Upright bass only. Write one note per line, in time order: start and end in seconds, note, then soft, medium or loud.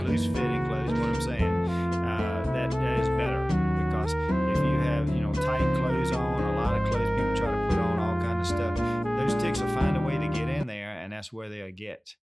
0.00 0.30 F#2 medium
0.34 1.35 C#2 medium
1.39 2.40 F2 loud
2.44 3.45 C2 medium
3.49 4.50 D#2 loud
4.54 5.56 D2 medium
5.60 6.61 C#2 medium
6.64 7.66 G#1 medium
7.69 8.71 F2 loud
8.75 9.77 A#1 medium
9.81 10.63 D#2 loud